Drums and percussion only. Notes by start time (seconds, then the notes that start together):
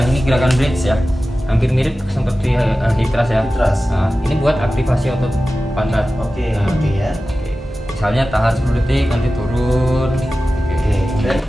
0.01 cabasa
0.17 cabasa
0.47 cabasa
0.62 cabasa
1.08 kick, cabasa
1.22 cabasa
1.39 cabasa
1.53 kick
1.68 cabasa
1.83 cabasa
1.99 cabasa
2.30 cabasa
2.44 kick, cabasa
2.59 cabasa
2.90 cabasa
3.04 cross-stick, cabasa
3.51 kick, cabasa
3.65 cabasa
3.81 cabasa
3.96 kick
4.11 cabasa
4.25 cross-stick, cabasa
4.72 cabasa
4.86 cabasa
5.01 cabasa
5.32 cabasa
5.47 cross-stick, cabasa
5.93 kick, cabasa
6.08 cabasa
6.23 cabasa
6.38 kick
6.53 cabasa
6.68 cross-stick, cabasa
7.14 cabasa
7.28 kick, cabasa
7.45 cabasa
7.74 cabasa
7.89 cross-stick, cabasa
8.35 kick, cabasa
8.50 cabasa
8.66 cabasa
8.81 kick
8.97 cabasa
9.11 cross-stick, cabasa
9.57 cabasa
9.71 cabasa
9.87 cabasa
10.18 cabasa
10.32 cross-stick, cabasa
10.47 kick, cabasa
10.78 kick, cabasa
10.92 cabasa
11.08 cabasa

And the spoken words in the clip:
ini gerakan bridge ya hampir mirip seperti eh, hip thrust ya Hip thrust. Nah, ini buat aktivasi otot pantat Oke, Nah, oke ya. oke. misalnya tahan 10 detik nanti turun kemudian